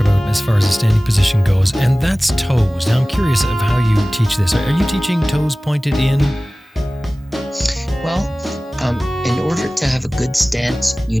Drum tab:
CC |----------------|----------------|x-----------x---|----------------|
HH |x-x-x-x-x-x-x-x-|x-x-x-x-x-x-x-x-|----------------|x-x-x-x-x-x-x-x-|
SD |----o------oo---|----o------oo---|o-o--o----o-o---|----o-------o---|
BD |o-----o-o-o---o-|o-o---o-o-o-----|o-o--o----o-o---|o-o---o-o-o-----|

CC |----------------|
HH |x-x-x-x-x-x-x-x-|
SD |----o-o----oo---|
BD |o-----o-o-o---o-|